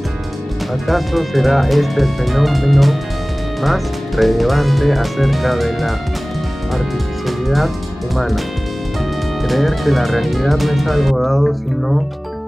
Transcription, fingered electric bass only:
X:1
M:4/4
L:1/16
Q:"Swing 16ths" 1/4=108
K:Ebdor
V:1 name="Fingered electric bass" clef=bass
=E,,,2 z ^G,,, z2 _E,, z3 E,,2 z2 D,, =A,,, | A,,,2 z G,,, z2 F,,, z A,,, z F,,, C,, z =G,,, _G,,, F,,, | =E,,, z2 ^G,,, z ^A,,, _E,,3 E, z E,, z E, z =A,,, | A,,, z C,, z2 A,,, F,,,3 z C,,2 z A,,, z F,,, |
=E,,, z2 ^G,,, z ^A,,, _E,,3 E, z E,, z E, z =A,,, |]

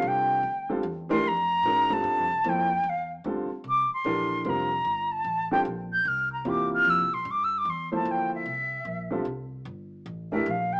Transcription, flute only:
X:1
M:3/4
L:1/8
Q:"Swing" 1/4=150
K:Cmix
V:1 name="Flute"
g3 z2 c' | b3 a3 | g2 f z3 | d' c'3 b2- |
b a2 g z g' | f' b d' f' e' c' | (3d' e' d' c' a g e- | e4 z2 |
z3 e f g |]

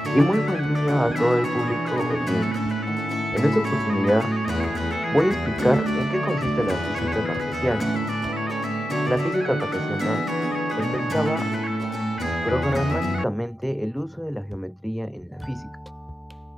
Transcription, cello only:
X:1
M:4/4
L:1/16
Q:"Swing" 1/4=217
K:A
V:1 name="Cello" clef=bass
D,4 D,4 D,4 ^D,4 | E,4 E,4 E,4 B,,4 | A,,4 A,,4 A,,4 A,,4 | A,,4 A,,4 A,,4 A,,4 |
E,,4 E,,4 E,4 E,,4 | D,,4 D,,4 D,4 D,,4 | E,,4 E,,4 E,4 E,,4 | A,,4 A,,4 A,,4 A,,4 |
D,4 D,4 D,4 ^D,4 | E,4 E,4 E,4 B,,4 | A,,4 A,,4 A,,4 A,,4 | [K:E] E,,4 E,,2 z2 E,, E,,3 F,,4 |]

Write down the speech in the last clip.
Y muy buen día a todo el público oyente. En esta oportunidad voy a explicar en qué consiste la física cartesiana. La física cartesiana contemplaba programáticamente el uso de la geometría en la física.